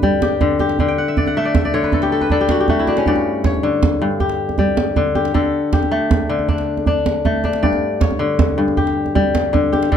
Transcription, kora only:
0.00 0.84 G2 medium
0.00 0.40 D3 medium
0.00 0.46 G3 medium
0.00 0.13 A3 medium
0.00 0.88 B4 medium
0.22 0.60 G4 medium
0.41 0.79 D3 medium
0.60 1.04 G4 medium
0.80 1.73 D3 medium
0.88 1.33 G5 medium
0.98 1.27 F#5 medium
1.08 1.36 E5 medium
1.18 1.45 D5 medium
1.27 2.09 F#5 medium
1.37 2.69 A3 medium
1.37 1.54 E5 medium
1.45 1.65 D5 medium
1.55 2.58 E5 medium
1.65 2.76 D5 medium
1.74 3.11 D3 medium
1.74 2.37 C#5 medium
1.84 2.21 B4 medium
1.93 2.12 A4 medium
2.03 2.40 G4 medium
2.12 2.31 A4 medium
2.21 3.44 B4 medium
2.31 2.88 D4 medium
2.31 3.64 A4 medium
2.41 2.60 G4 medium
2.51 2.69 F#4 medium
2.60 4.02 G4 medium
2.69 4.69 A3 medium
2.69 3.13 F#4 medium
2.79 4.36 E4 medium
2.88 3.51 D4 medium
2.98 3.69 C#4 medium
3.07 4.00 G2 medium
3.07 4.18 D5 medium
3.45 4.60 C#5 medium
3.63 4.95 D3 medium
4.02 5.39 G2 medium
4.20 5.15 G4 medium
4.59 5.01 G3 medium
4.97 5.33 D3 medium
5.15 5.73 G4 medium
5.34 6.28 D3 medium
5.34 6.66 A4 medium
5.73 7.14 G4 medium
5.92 7.25 A3 medium
6.29 7.68 D3 medium
6.49 6.87 D4 medium
6.87 7.44 D4 medium
7.25 9.25 A3 medium
7.45 8.07 D4 medium
7.63 8.57 G2 medium
7.63 8.74 D5 medium
8.01 9.15 C#5 medium
8.19 9.52 D3 medium
8.58 9.96 G2 medium
8.77 9.72 G4 medium
9.15 9.59 G3 medium
9.53 9.91 D3 medium
9.73 9.96 G4 medium
9.92 9.96 D3 medium
9.92 9.96 A4 medium

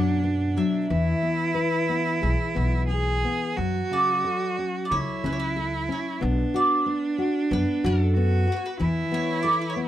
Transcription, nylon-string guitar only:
0.00 0.86 B2 medium
0.00 0.22 F#3 medium
0.24 0.56 B3 soft
0.57 0.89 F#3 soft
0.90 3.54 E3 medium
1.23 1.55 B3 soft
1.54 1.87 B4 soft
1.89 2.21 B3 soft
2.22 2.55 G#4 soft
2.55 2.89 B3 soft
2.90 3.23 G#4 soft
3.24 3.57 B3 soft
3.57 6.16 F#3 medium
3.91 4.24 C#3 soft
4.24 4.57 A4 soft
4.58 4.90 C#4 soft
4.91 5.23 A4 soft
5.24 5.55 C#4 soft
5.56 5.88 A4 soft
5.89 6.20 C#4 soft
6.21 6.85 B3 medium
6.54 6.85 F#4 soft
6.86 7.18 B3 soft
7.18 7.50 F#4 soft
7.51 7.83 B3 medium
7.84 8.15 F#4 medium
8.17 8.47 B3 soft
8.47 8.79 F#4 soft
8.80 9.87 E3 medium
9.12 9.43 B3 medium
9.44 9.76 A4 medium
9.76 9.87 B3 soft

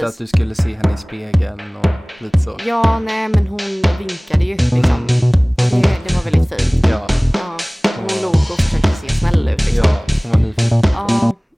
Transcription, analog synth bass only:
4.34 4.44 B1 medium
4.59 4.69 B2 medium
4.72 4.81 B2 loud
4.84 4.94 B1 medium
5.09 5.19 B2 medium
5.22 5.31 B2 medium
5.34 5.53 B1 medium
5.58 5.69 B2 loud
5.72 5.81 B2 medium
5.83 5.94 B1 loud
6.09 6.19 E1 medium
6.33 6.44 E2 medium
6.59 6.69 E1 medium
6.72 6.81 E1 medium
6.84 6.94 E2 medium
7.09 7.19 E1 medium
7.22 7.31 E1 medium
8.34 8.44 D2 loud
8.59 8.69 D1 medium
8.72 8.81 D1 medium
8.84 8.94 D2 medium
9.08 9.19 D1 medium
9.22 9.31 D1 medium
9.34 9.53 D2 medium
9.58 9.69 D1 loud
9.72 9.81 D1 medium
9.84 9.94 D2 loud
10.08 10.19 D1 medium
10.33 10.44 A#1 medium
10.58 10.69 A#2 medium
10.71 10.81 A#2 loud
10.83 10.94 A#1 medium
11.08 11.19 A#2 medium
11.22 11.31 A#2 medium

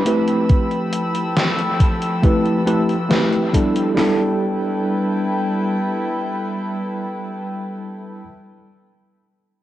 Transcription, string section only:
0.00 3.93 B5 medium
0.06 3.94 F3 medium
0.06 3.94 A4 medium
0.06 3.94 G5 medium
0.06 3.94 E6 medium
3.97 8.21 G3 medium
3.97 8.21 E4 medium
3.97 8.21 A4 medium
3.97 8.21 B4 medium
3.97 8.21 G5 medium

